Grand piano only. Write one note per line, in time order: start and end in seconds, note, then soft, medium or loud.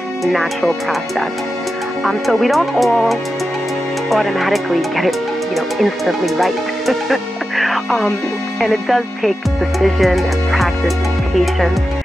0.00 0.25 C4 medium
0.00 0.24 F#4 medium
0.00 0.25 G#4 medium
0.22 0.50 C#4 medium
0.51 0.79 A#4 medium
0.80 1.08 C#4 medium
1.09 1.37 F#4 medium
1.38 1.55 C#4 medium
1.66 1.94 F#4 medium
1.96 2.23 C#4 medium
2.25 2.52 A#4 medium
2.54 2.81 C#4 medium
2.83 3.10 F#4 medium
3.12 3.28 C#4 medium
3.41 3.68 F#4 medium
3.70 3.97 C#4 medium
3.98 4.25 A#4 medium
4.26 4.54 C#4 medium
4.55 4.83 F#4 medium
4.84 5.01 D#4 medium
5.13 5.40 A#4 loud
5.42 5.69 D#4 medium
5.70 5.98 B4 medium
5.99 6.27 D#4 medium
6.28 6.56 A#4 medium
6.57 6.73 D#4 medium
6.86 7.13 A#4 loud
9.46 9.62 C#4 medium
9.74 10.02 F#4 medium
10.03 10.31 C#4 medium
10.32 10.60 A#4 medium
10.61 10.88 C#4 medium
10.90 11.17 F#4 medium
11.19 11.35 C#4 medium
11.48 11.75 F#4 loud
11.77 12.02 C#4 medium